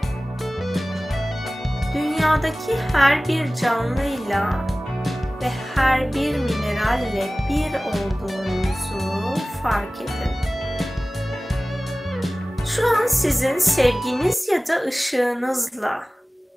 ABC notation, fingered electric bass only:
X:1
M:4/4
L:1/16
Q:1/4=84
K:Bm
V:1 name="Fingered electric bass" clef=bass
B,,,3 F,,3 A,,,2 z B,,,2 z A,,,2 z B,,,- | B,,,2 B,,2 z B,,, z2 F,,3 B,,,2 z B,,, z | G,,,3 D,,3 F,,,2 z G,,,2 z F,,,2 z G,,, | F,,,2 F,,2 z F,,, z2 C,,3 F,,,2 z A,,, z |
B,,,3 F,,3 A,,,2 z B,,,2 z A,,,2 z B,,, |]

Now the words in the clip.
Dünyadaki her bir canlıyla ve her bir mineralle bir olduğunuzu fark edin. Şu an sizin sevginiz ya da ışığınızla